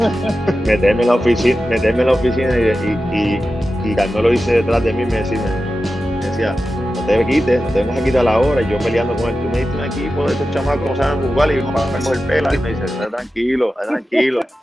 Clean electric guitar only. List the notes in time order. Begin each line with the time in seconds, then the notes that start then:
Already playing: F#3 A#3 G#4
0.10 C#4
0.28 A#3
0.46 C#4
0.65 F#3
0.84 B3
1.02 G#4
1.20 E4
1.39 G#4
1.58 E4
1.76 B3
1.95 E4
2.13 F#3
2.32 B3
2.50 G#4
2.69 E4
2.87 G#4
3.06 E4
3.24 B3
3.43 E4
3.61 F#3
3.80 A#3
3.99 G#4
4.17 C#4
4.36 G#4
4.54 C#4
4.73 A#3
4.91 C#4
5.10 F#3
5.28 A#3
5.46 G#4
5.65 C#4
5.84 G#4
6.02 C#4
6.21 A#3
6.39 C#4
6.58 F#3
6.77 B3
6.95 G#4
7.14 E4
7.32 G#4
7.51 E4
7.69 B3
7.88 E4
8.06 F#3
8.25 B3
8.43 G#4
8.62 E4
8.80 G#4
8.99 E4
9.17 B3
9.36 E4
9.54 F#3
9.73 A#3
9.91 G#4
10.10 C#4
10.29 G#4
10.47 C#4
10.66 A#3
10.84 C#4
11.03 F#3
11.21 A#3
11.40 G#4
11.58 C#4
11.77 G#4
11.95 C#4
12.13 A#3
12.32 C#4
12.50 F#3
12.69 B3
12.88 G#4